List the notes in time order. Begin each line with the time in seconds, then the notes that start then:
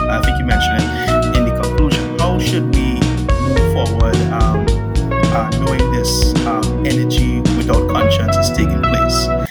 Already playing: B1 B2 D#3 F#3 A#3 F#4 D#5
0.10 F#3 A#3 D#4
0.23 C#2 F#5, kick, closed hi-hat
0.51 D#2 B2 F#3 A#3 D#4 F#5, kick, closed hi-hat
0.78 B2 F#3 A#3 D#4, snare, closed hi-hat
1.06 A#1 B2 F#3 A#3 D#4 E5, closed hi-hat
1.22 F#3 A#3 D#4, closed hi-hat
1.35 B1 B2 F#3 A#3 D#4 D#5, kick, closed hi-hat
1.63 B4, closed hi-hat
1.78 F#3 A#3 D#4, kick
1.91 B2 F#3 A#3 D#4, snare, closed hi-hat
2.18 B1 B2 F#3 A#3 D#4, closed hi-hat
2.33 F#3 A#3 D#4
2.46 B2, closed hi-hat
2.73 B1 B2 F#3 A#3 D#4, kick, closed hi-hat
3.01 B1 B2 F#3 A#3 D#4, snare, closed hi-hat
3.17 F#3 A#3 D#4, closed hi-hat
3.28 F1 B2 F#3 A#3 D#4 C#5, kick, open hi-hat
3.44 F#3 A#3 D#4
3.56 F#1 F#2 C#3 E3 F#3 A#3 C#4 E4 A#4, kick, closed hi-hat
3.86 closed hi-hat
4.00 E3 A#3 E4, kick
4.12 F#2 C#3 E3 A#3 E4 F#4, snare, closed hi-hat
4.40 F#1 C#3 E3 A#3 E4, kick, snare, closed hi-hat
4.54 E3 A#3 E4 G#4
4.67 G#1 A#4, kick, closed hi-hat
4.95 A#1 C#3 E3 A#3 E4, kick, closed hi-hat
5.11 C#5
5.23 F#2 C#3 E3 A#3 E4, snare, closed hi-hat
5.38 E3 A#3 E4
5.51 A#1 C#3 E3 A#3 E4, closed hi-hat
5.66 E3 A#3 E4 A#4, closed hi-hat
5.79 B1 B2 D#3 F#3 B3 D#4 B4, kick, closed hi-hat
6.07 closed hi-hat
6.22 F#3 A#3 D#4, kick
6.35 B2 F#3 A#3 D#4, snare, closed hi-hat
6.62 B1 B2 F#3 A#3 D#4, closed hi-hat
6.78 F#3 D#4
6.90 B2, closed hi-hat
7.17 B1 B2 F#3 A#3 D#4, kick, closed hi-hat
7.45 B1 B2 F#3 A#3 D#4, snare, closed hi-hat
7.61 F#3 A#3 D#4, closed hi-hat
7.73 F1 B2 F#3 A#3 D#4 B4, kick, closed hi-hat
7.89 F#3 A#3 D#4 C#5
8.01 F#1 F#2 C#3 E3 F#3 B3 E4 F#4 C#5
8.28 E5
8.44 E3 B3 E4
8.56 C#2 F#2 C#3 E3 B3 E4
8.83 B1 C#3 E3 B3 E4 E5
8.99 E3 B3 E4
9.27 E3 B3 E4
9.39 C#3 E3 B3 E4